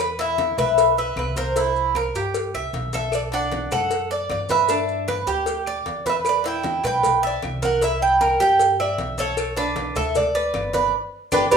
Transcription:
Already playing: E2
0.00 B4, claves
0.19 E4 E5, cowbell, high conga, maracas
0.38 cowbell, high conga, maracas
0.58 B1 B4 E5, cowbell, high conga, low conga, claves, maracas
0.77 cowbell, high conga, maracas
0.97 B4 E5, high conga, maracas
1.16 C2 B4, cowbell, high conga, claves, maracas
1.36 A#4 C5, cowbell, high conga, maracas
1.56 E4, cowbell, high conga, maracas
1.76 high conga, maracas
1.95 A#4, cowbell, high conga, claves, maracas
2.15 G2 G4, cowbell, high conga, maracas
2.34 cowbell, high conga, maracas
2.54 C2 E5, high conga, claves, maracas
2.73 B1, cowbell, high conga, maracas
2.93 A4 E5, cowbell, high conga, maracas
3.12 D5, cowbell, claves, maracas
3.32 D4 F#5, cowbell, high conga, maracas
3.52 cowbell, high conga, maracas
3.71 F#2 A4 F#5, cowbell, high conga, low conga, claves, maracas
3.91 cowbell, high conga, maracas
4.11 D5, high conga, maracas
4.30 G2 D5, cowbell, high conga, claves, maracas
4.49 B4 E5, cowbell, high conga, maracas
4.69 D4, cowbell, high conga, maracas
4.89 high conga, maracas
5.08 B4, cowbell, high conga, claves, maracas
5.26 D2 G4, cowbell, high conga, maracas
5.46 cowbell, high conga, maracas
5.66 D5, high conga, claves, maracas
5.86 E2, cowbell, high conga, maracas
6.06 B4 E5, cowbell, high conga, maracas
6.25 cowbell, high conga, claves, maracas
6.29 D5
6.44 E4 G5, cowbell, high conga, maracas
6.64 cowbell, high conga, maracas
6.84 B1 B4 G5, cowbell, high conga, low conga, claves, maracas
7.03 cowbell, high conga, low conga, maracas
7.23 D5 E5, high conga, maracas
7.42 C2, cowbell, high conga, claves, maracas
7.62 A#4 F#5, cowbell, high conga, maracas
7.81 E4 E5, cowbell, maracas
8.02 G5, high conga, maracas
8.21 A#4, cowbell, high conga, claves, maracas
8.40 G2 G4 G5, cowbell, high conga, maracas
8.59 cowbell, high conga, maracas
8.79 D5 E5, high conga, claves, maracas
8.98 B1, cowbell, high conga, maracas
9.18 A4 C#5, cowbell, high conga, maracas
9.37 cowbell, high conga, claves, maracas
9.56 D4 B4, cowbell, high conga, maracas
9.76 cowbell, high conga, maracas
9.96 D2 A4 E5, cowbell, high conga, low conga, claves, maracas
10.15 D5, cowbell, high conga, low conga, maracas
10.35 B4 D5, high conga, maracas
10.54 G1, cowbell, high conga, claves, maracas
10.73 B4 D5, cowbell, high conga, maracas
11.32 G1 D4 G4 B4 D5 G5, cowbell, high conga, claves, maracas
11.51 G1 D4 G4 B4 D5 G5, cowbell, high conga, claves, maracas

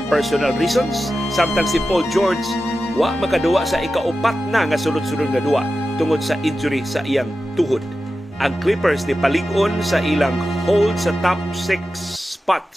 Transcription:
0.06 C#2 A#3 G#4 F5
1.06 G#3 F4 C6
1.56 F4
2.04 D2 A#3 A#5
3.02 D#2 C4 A#4 G5
3.55 C#4
4.08 G#2 C4 G#4 G#5
8.34 F2 F4 D#5 G#5

